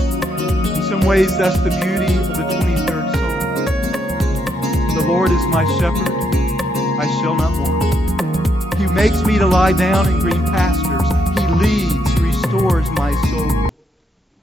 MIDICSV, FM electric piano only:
0, 0, Header, 1, 2, 480
1, 0, Start_track
1, 0, Tempo, 530973
1, 921, Time_signature, 4, 2, 24, 8
1, 12378, End_track
2, 0, Start_track
2, 0, Title_t, "FM electric piano"
2, 0, Program_c, 0, 5
2, 0, Control_c, 0, 64, 127
2, 0, Note_on_c, 0, 51, 84
2, 0, Note_on_c, 0, 54, 81
2, 0, Note_on_c, 0, 58, 78
2, 0, Note_on_c, 0, 61, 78
2, 0, Note_on_c, 0, 65, 94
2, 0, Note_on_c, 0, 66, 97
2, 256, Note_off_c, 0, 51, 0
2, 258, Note_off_c, 0, 54, 0
2, 259, Note_off_c, 0, 58, 0
2, 261, Note_off_c, 0, 61, 0
2, 262, Note_off_c, 0, 66, 0
2, 339, Note_on_c, 0, 51, 85
2, 344, Note_on_c, 0, 54, 83
2, 347, Note_on_c, 0, 58, 81
2, 349, Note_on_c, 0, 61, 80
2, 354, Note_on_c, 0, 63, 98
2, 524, Note_off_c, 0, 51, 0
2, 526, Note_off_c, 0, 54, 0
2, 528, Note_off_c, 0, 58, 0
2, 529, Note_off_c, 0, 61, 0
2, 531, Note_off_c, 0, 63, 0
2, 580, Note_on_c, 0, 51, 93
2, 584, Note_on_c, 0, 54, 83
2, 587, Note_on_c, 0, 58, 83
2, 591, Note_on_c, 0, 61, 82
2, 594, Note_on_c, 0, 68, 100
2, 861, Note_off_c, 0, 51, 0
2, 862, Note_off_c, 0, 54, 0
2, 864, Note_off_c, 0, 58, 0
2, 866, Note_off_c, 0, 61, 0
2, 867, Note_off_c, 0, 68, 0
2, 923, Note_on_c, 0, 51, 88
2, 925, Note_on_c, 0, 54, 78
2, 929, Note_on_c, 0, 58, 79
2, 932, Note_on_c, 0, 61, 75
2, 935, Note_off_c, 0, 65, 0
2, 935, Note_on_c, 0, 65, 92
2, 1218, Note_off_c, 0, 51, 0
2, 1219, Note_off_c, 0, 54, 0
2, 1221, Note_off_c, 0, 58, 0
2, 1222, Note_off_c, 0, 61, 0
2, 1224, Note_off_c, 0, 65, 0
2, 1302, Note_on_c, 0, 51, 88
2, 1304, Note_on_c, 0, 54, 80
2, 1308, Note_on_c, 0, 58, 82
2, 1311, Note_on_c, 0, 61, 80
2, 1315, Note_on_c, 0, 65, 94
2, 1485, Note_off_c, 0, 51, 0
2, 1487, Note_off_c, 0, 54, 0
2, 1489, Note_off_c, 0, 58, 0
2, 1490, Note_off_c, 0, 61, 0
2, 1492, Note_off_c, 0, 65, 0
2, 1541, Note_on_c, 0, 51, 87
2, 1544, Note_on_c, 0, 54, 82
2, 1547, Note_on_c, 0, 58, 78
2, 1550, Note_on_c, 0, 61, 80
2, 1554, Note_on_c, 0, 65, 91
2, 1821, Note_off_c, 0, 51, 0
2, 1822, Note_off_c, 0, 54, 0
2, 1824, Note_off_c, 0, 58, 0
2, 1826, Note_off_c, 0, 61, 0
2, 1827, Note_off_c, 0, 65, 0
2, 1881, Note_on_c, 0, 51, 90
2, 1884, Note_on_c, 0, 54, 83
2, 1887, Note_on_c, 0, 58, 81
2, 1891, Note_on_c, 0, 61, 80
2, 1894, Note_on_c, 0, 68, 100
2, 2126, Note_on_c, 0, 82, 71
2, 2177, Note_off_c, 0, 51, 0
2, 2178, Note_off_c, 0, 54, 0
2, 2180, Note_off_c, 0, 58, 0
2, 2182, Note_off_c, 0, 61, 0
2, 2183, Note_off_c, 0, 68, 0
2, 2259, Note_on_c, 0, 51, 92
2, 2263, Note_on_c, 0, 54, 83
2, 2267, Note_on_c, 0, 58, 83
2, 2270, Note_on_c, 0, 61, 84
2, 2274, Note_on_c, 0, 63, 97
2, 2347, Note_off_c, 0, 82, 0
2, 2366, Note_on_c, 0, 78, 73
2, 2444, Note_off_c, 0, 51, 0
2, 2446, Note_off_c, 0, 54, 0
2, 2448, Note_off_c, 0, 58, 0
2, 2449, Note_off_c, 0, 61, 0
2, 2452, Note_off_c, 0, 63, 0
2, 2496, Note_on_c, 0, 51, 91
2, 2501, Note_on_c, 0, 54, 84
2, 2504, Note_on_c, 0, 58, 82
2, 2507, Note_on_c, 0, 61, 83
2, 2511, Note_on_c, 0, 63, 97
2, 2587, Note_off_c, 0, 78, 0
2, 2604, Note_on_c, 0, 77, 76
2, 2779, Note_off_c, 0, 51, 0
2, 2781, Note_off_c, 0, 54, 0
2, 2783, Note_off_c, 0, 58, 0
2, 2784, Note_off_c, 0, 61, 0
2, 2786, Note_off_c, 0, 63, 0
2, 2826, Note_off_c, 0, 77, 0
2, 2838, Note_on_c, 0, 49, 72
2, 2840, Note_on_c, 0, 56, 67
2, 2844, Note_on_c, 0, 58, 69
2, 2848, Note_on_c, 0, 60, 65
2, 2850, Note_on_c, 0, 65, 78
2, 2851, Control_c, 0, 64, 0
2, 3004, Control_c, 0, 64, 127
2, 3135, Note_off_c, 0, 49, 0
2, 3136, Note_off_c, 0, 56, 0
2, 3138, Note_off_c, 0, 58, 0
2, 3140, Note_off_c, 0, 60, 0
2, 3141, Note_off_c, 0, 65, 0
2, 3216, Note_on_c, 0, 49, 74
2, 3219, Note_on_c, 0, 56, 70
2, 3223, Note_on_c, 0, 58, 67
2, 3226, Note_on_c, 0, 60, 65
2, 3230, Note_on_c, 0, 63, 84
2, 3402, Note_off_c, 0, 49, 0
2, 3404, Note_off_c, 0, 56, 0
2, 3406, Note_off_c, 0, 58, 0
2, 3407, Note_off_c, 0, 60, 0
2, 3409, Note_off_c, 0, 63, 0
2, 3457, Note_on_c, 0, 49, 75
2, 3460, Note_on_c, 0, 56, 68
2, 3463, Note_on_c, 0, 58, 67
2, 3466, Note_on_c, 0, 60, 68
2, 3470, Note_on_c, 0, 65, 81
2, 3739, Note_off_c, 0, 49, 0
2, 3740, Note_off_c, 0, 56, 0
2, 3742, Note_off_c, 0, 58, 0
2, 3744, Note_off_c, 0, 60, 0
2, 3745, Note_off_c, 0, 65, 0
2, 3797, Note_on_c, 0, 49, 74
2, 3801, Note_on_c, 0, 56, 66
2, 3804, Note_on_c, 0, 58, 68
2, 3808, Note_on_c, 0, 48, 66
2, 3812, Note_on_c, 0, 65, 83
2, 4095, Note_off_c, 0, 49, 0
2, 4097, Note_off_c, 0, 56, 0
2, 4098, Note_off_c, 0, 58, 0
2, 4100, Note_off_c, 0, 48, 0
2, 4102, Note_off_c, 0, 65, 0
2, 4178, Note_on_c, 0, 49, 91
2, 4182, Note_on_c, 0, 56, 84
2, 4186, Note_on_c, 0, 58, 78
2, 4189, Note_on_c, 0, 60, 84
2, 4193, Note_on_c, 0, 65, 99
2, 4364, Note_off_c, 0, 49, 0
2, 4366, Note_off_c, 0, 56, 0
2, 4367, Note_off_c, 0, 58, 0
2, 4369, Note_off_c, 0, 60, 0
2, 4371, Note_off_c, 0, 65, 0
2, 4417, Note_on_c, 0, 49, 91
2, 4422, Note_on_c, 0, 56, 85
2, 4424, Note_on_c, 0, 58, 80
2, 4428, Note_on_c, 0, 48, 85
2, 4431, Note_on_c, 0, 63, 99
2, 4699, Note_off_c, 0, 49, 0
2, 4701, Note_off_c, 0, 56, 0
2, 4703, Note_off_c, 0, 58, 0
2, 4704, Note_off_c, 0, 48, 0
2, 4706, Note_off_c, 0, 63, 0
2, 4758, Note_on_c, 0, 49, 90
2, 4762, Note_on_c, 0, 56, 79
2, 4765, Note_on_c, 0, 58, 78
2, 4768, Note_on_c, 0, 61, 78
2, 4772, Note_on_c, 0, 65, 92
2, 5055, Note_off_c, 0, 49, 0
2, 5057, Note_off_c, 0, 56, 0
2, 5059, Note_off_c, 0, 58, 0
2, 5060, Note_off_c, 0, 61, 0
2, 5062, Note_off_c, 0, 65, 0
2, 5138, Note_on_c, 0, 49, 88
2, 5141, Note_on_c, 0, 56, 82
2, 5144, Note_on_c, 0, 58, 78
2, 5149, Note_on_c, 0, 60, 80
2, 5151, Note_on_c, 0, 68, 97
2, 5324, Note_off_c, 0, 49, 0
2, 5325, Note_off_c, 0, 56, 0
2, 5327, Note_off_c, 0, 58, 0
2, 5329, Note_off_c, 0, 60, 0
2, 5330, Note_off_c, 0, 68, 0
2, 5379, Note_on_c, 0, 49, 85
2, 5381, Note_on_c, 0, 56, 80
2, 5385, Note_on_c, 0, 58, 80
2, 5388, Note_on_c, 0, 48, 80
2, 5392, Note_on_c, 0, 65, 97
2, 5660, Note_off_c, 0, 49, 0
2, 5661, Note_off_c, 0, 56, 0
2, 5663, Note_off_c, 0, 58, 0
2, 5665, Note_off_c, 0, 48, 0
2, 5667, Note_off_c, 0, 65, 0
2, 5718, Note_on_c, 0, 49, 84
2, 5722, Note_on_c, 0, 56, 82
2, 5725, Note_on_c, 0, 58, 78
2, 5728, Note_on_c, 0, 48, 82
2, 5732, Note_on_c, 0, 65, 96
2, 6015, Note_off_c, 0, 49, 0
2, 6017, Note_off_c, 0, 56, 0
2, 6019, Note_off_c, 0, 58, 0
2, 6020, Note_off_c, 0, 48, 0
2, 6022, Note_off_c, 0, 65, 0
2, 6096, Note_on_c, 0, 49, 87
2, 6100, Note_on_c, 0, 56, 82
2, 6103, Note_on_c, 0, 58, 85
2, 6107, Note_on_c, 0, 60, 81
2, 6109, Note_on_c, 0, 65, 100
2, 6282, Note_off_c, 0, 49, 0
2, 6284, Note_off_c, 0, 56, 0
2, 6286, Note_off_c, 0, 58, 0
2, 6288, Note_off_c, 0, 60, 0
2, 6289, Note_off_c, 0, 65, 0
2, 6338, Note_on_c, 0, 49, 92
2, 6341, Note_on_c, 0, 56, 81
2, 6346, Note_on_c, 0, 58, 84
2, 6348, Note_on_c, 0, 60, 82
2, 6352, Note_on_c, 0, 65, 97
2, 6620, Note_off_c, 0, 49, 0
2, 6621, Note_off_c, 0, 56, 0
2, 6623, Note_off_c, 0, 58, 0
2, 6625, Note_off_c, 0, 60, 0
2, 6627, Note_off_c, 0, 65, 0
2, 6678, Note_on_c, 0, 51, 89
2, 6682, Note_on_c, 0, 54, 78
2, 6685, Note_on_c, 0, 58, 80
2, 6689, Note_on_c, 0, 61, 80
2, 6692, Note_on_c, 0, 65, 100
2, 6694, Control_c, 0, 64, 0
2, 6838, Control_c, 0, 64, 127
2, 6975, Note_off_c, 0, 51, 0
2, 6977, Note_off_c, 0, 54, 0
2, 6979, Note_off_c, 0, 58, 0
2, 6981, Note_off_c, 0, 61, 0
2, 6983, Note_off_c, 0, 65, 0
2, 7058, Note_on_c, 0, 51, 91
2, 7061, Note_on_c, 0, 54, 80
2, 7066, Note_on_c, 0, 58, 80
2, 7069, Note_on_c, 0, 61, 88
2, 7072, Note_on_c, 0, 68, 102
2, 7820, Note_off_c, 0, 51, 0
2, 7821, Note_off_c, 0, 54, 0
2, 7823, Note_off_c, 0, 58, 0
2, 7825, Note_off_c, 0, 61, 0
2, 7826, Note_off_c, 0, 68, 0
2, 8120, Note_on_c, 0, 51, 88
2, 8123, Note_on_c, 0, 53, 65
2, 8126, Note_on_c, 0, 58, 86
2, 8130, Note_on_c, 0, 61, 89
2, 8133, Note_on_c, 0, 68, 107
2, 8181, Note_on_c, 0, 54, 86
2, 8189, Note_off_c, 0, 53, 0
2, 8520, Note_off_c, 0, 51, 0
2, 8523, Note_off_c, 0, 58, 0
2, 8525, Note_off_c, 0, 61, 0
2, 8526, Note_off_c, 0, 68, 0
2, 8550, Note_off_c, 0, 54, 0
2, 8599, Note_on_c, 0, 51, 92
2, 8602, Note_on_c, 0, 54, 83
2, 8605, Note_on_c, 0, 58, 78
2, 8610, Note_on_c, 0, 61, 86
2, 8613, Note_on_c, 0, 63, 100
2, 8896, Note_off_c, 0, 51, 0
2, 8897, Note_off_c, 0, 54, 0
2, 8899, Note_off_c, 0, 58, 0
2, 8901, Note_off_c, 0, 61, 0
2, 8903, Note_off_c, 0, 63, 0
2, 8979, Note_on_c, 0, 51, 92
2, 8982, Note_on_c, 0, 54, 87
2, 8987, Note_on_c, 0, 58, 84
2, 8990, Note_on_c, 0, 61, 82
2, 8994, Note_on_c, 0, 68, 101
2, 9460, Note_off_c, 0, 51, 0
2, 9461, Note_off_c, 0, 54, 0
2, 9464, Note_off_c, 0, 58, 0
2, 9465, Note_off_c, 0, 61, 0
2, 9467, Note_off_c, 0, 68, 0
2, 9560, Note_on_c, 0, 51, 88
2, 9564, Note_on_c, 0, 54, 80
2, 9568, Note_on_c, 0, 58, 83
2, 9571, Note_on_c, 0, 61, 83
2, 9575, Note_on_c, 0, 63, 99
2, 9808, Note_on_c, 0, 82, 73
2, 10028, Note_off_c, 0, 82, 0
2, 10047, Note_on_c, 0, 78, 77
2, 10267, Note_off_c, 0, 78, 0
2, 10287, Note_on_c, 0, 77, 77
2, 10336, Note_off_c, 0, 51, 0
2, 10338, Note_off_c, 0, 54, 0
2, 10340, Note_off_c, 0, 58, 0
2, 10342, Note_off_c, 0, 61, 0
2, 10343, Note_off_c, 0, 63, 0
2, 10508, Note_off_c, 0, 77, 0
2, 10520, Note_on_c, 0, 49, 94
2, 10524, Note_on_c, 0, 56, 80
2, 10526, Note_on_c, 0, 58, 81
2, 10530, Note_on_c, 0, 60, 84
2, 10533, Control_c, 0, 64, 0
2, 10535, Note_on_c, 0, 65, 99
2, 10686, Control_c, 0, 64, 127
2, 10816, Note_off_c, 0, 49, 0
2, 10818, Note_off_c, 0, 56, 0
2, 10819, Note_off_c, 0, 58, 0
2, 10821, Note_off_c, 0, 60, 0
2, 10824, Note_off_c, 0, 65, 0
2, 10900, Note_on_c, 0, 49, 92
2, 10903, Note_on_c, 0, 56, 86
2, 10906, Note_on_c, 0, 58, 88
2, 10909, Note_on_c, 0, 60, 82
2, 10914, Note_on_c, 0, 68, 103
2, 11660, Note_off_c, 0, 49, 0
2, 11662, Note_off_c, 0, 56, 0
2, 11664, Note_off_c, 0, 58, 0
2, 11665, Note_off_c, 0, 60, 0
2, 11667, Note_off_c, 0, 68, 0
2, 11961, Note_on_c, 0, 49, 93
2, 11964, Note_on_c, 0, 56, 86
2, 11969, Note_on_c, 0, 58, 84
2, 11972, Note_on_c, 0, 60, 84
2, 11975, Note_on_c, 0, 63, 105
2, 12360, Note_off_c, 0, 49, 0
2, 12362, Note_off_c, 0, 56, 0
2, 12364, Note_off_c, 0, 58, 0
2, 12366, Note_off_c, 0, 60, 0
2, 12367, Note_off_c, 0, 63, 0
2, 12378, End_track
0, 0, End_of_file